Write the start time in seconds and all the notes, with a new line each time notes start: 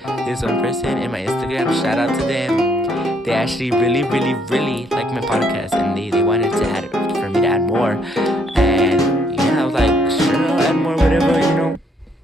0.04 C3 G#4
0.18 G4
0.45 F3 G3 G#3 C4 F4
0.84 F3 G3 G#3 C4
1.27 C3 G4
1.58 F4
1.65 E3 G3 A#3 C4 E4
1.79 C#4
1.85 C4
1.92 C#4
2.06 E3 G3 A#3 C4
2.19 C#4
2.48 G2 E4
2.58 F4
2.88 E3 G3 A#3 C4 G4
2.97 G#4
3.05 G4
3.29 E3 G3 A#3 C4
3.71 F2 F4
4.03 G4
4.09 F3 G3 G#3 C4 G#4
4.21 A#4
4.52 F3 G3 G#3 C4 C5
4.91 C3 G#4
5.22 A#4
5.31 F3 G3 G#3 C4 C5
5.42 E5
5.72 F3 G3 G#3 C4 F5
6.12 F2 F4
6.43 G4
6.51 F3 G3 G#3 C4 G#4
6.64 A#4
6.75 C5
6.93 F3 G3 G#3 C4 G#4
7.15 G4
7.34 C3 F4
7.74 F3 G3 G#3 C4
8.16 F3 G3 G#3 C4 A#4
8.25 G4
8.57 A#2 C#4 F4, kick, closed hi-hat
8.78 F4
8.86 F#4
8.91 F4
8.98 C#3 F3 A#3 C4, snare, closed hi-hat
9.38 C#3 F3 A#3 C4 C#4, snare, closed hi-hat
9.48 D#4
9.77 F2 C#4 F4, kick, closed hi-hat
9.88 F4
10.18 C#3 F3 A#3 C4 D#4, snare, closed hi-hat
10.27 D#4
10.34 D#4
10.48 C#4
10.58 C#3 F3 A#3 C4 F4, snare, closed hi-hat
10.68 D#4
10.98 D#2 F#3 C#4, kick, closed hi-hat
11.20 C#4
11.29 C4
11.34 C#4
11.40 D#3 F#3 A#3 C#4, snare, closed hi-hat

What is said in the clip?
this one person in my Instagram. Shout out to them. They actually really, really, really like my podcast, and they they wanted to add for me to add more. And yeah, I was like, sure, I'll add more, whatever, you know,